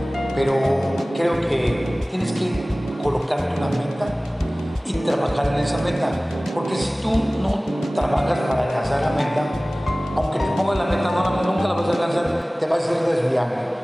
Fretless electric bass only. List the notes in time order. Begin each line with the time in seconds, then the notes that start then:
Already playing: C2
0.31 B1
0.49 muted fretless electric bass stroke
0.65 F#2
1.33 A1
1.67 A#1
2.21 A#2
2.70 A#1
3.05 A#1
3.23 muted fretless electric bass stroke
3.39 F2
4.08 A#1
4.41 E2
4.94 E3
5.44 A#1
5.77 A1
6.12 E2
6.81 C#2
7.14 D2
7.67 D3
8.17 D2
8.51 D2
8.69 muted fretless electric bass stroke
8.84 A1
9.53 A1
9.88 G1
10.41 G2
10.90 G2
11.24 C2
11.58 G2
12.26 E2